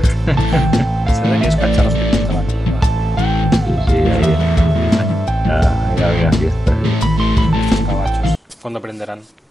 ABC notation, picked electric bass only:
X:1
M:4/4
L:1/8
Q:1/4=86
K:Am
V:1 name="Picked electric bass" clef=bass
A,,, A,,, A,,, A,, A,,, A,,, G,,, A,,, | A,,, A,,, A,,, A,,, E,, E,, G,, A,,, | A,,, A,,, A,,, A,, A,,, A,,, G,,, A,,, |]